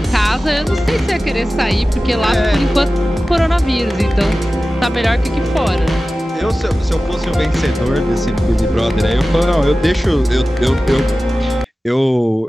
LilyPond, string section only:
\new Staff \with { instrumentName = "String section" } { \clef bass \time 4/4 \key f \minor \tempo 4 = 144 << { c'1~ | c'1~ | c'1~ | c'1~ |
c'1~ | c'1 | c'1 | } \\ { <f aes>1~ | <f aes>1 | <e g>1~ | <e g>1 |
<f aes>1~ | <f aes>1 | <des bes>1 | } >> }